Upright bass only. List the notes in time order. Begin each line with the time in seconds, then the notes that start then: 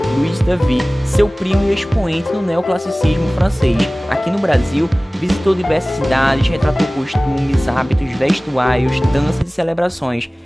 0.04 A1
0.62 B1
0.79 C2
1.54 D2
1.92 E2
3.04 B1
3.62 C2
3.79 D2
4.54 E2
4.92 F#2
5.29 E2
5.66 A#1
6.04 A1
6.62 B1
7.15 C2
7.54 D2
7.92 E2
8.67 C2
9.04 B1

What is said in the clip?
Louis David, seu primo e expoente no neoclassicismo francês. Aqui no Brasil, visitou diversas cidades, retratou costumes, hábitos, vestuários, danças e celebrações,